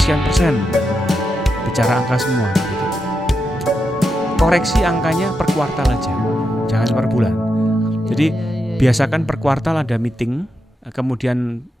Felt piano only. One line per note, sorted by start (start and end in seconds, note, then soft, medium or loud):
0.37 0.74 A4 medium
0.74 1.75 C#5 loud
1.77 1.83 C#5 medium
1.83 2.21 B4 medium
2.20 2.89 A4 medium
3.31 3.68 A4 medium
3.67 4.42 C#5 loud
4.40 4.77 B4 medium
4.76 5.82 A4 medium
6.24 9.87 A4 medium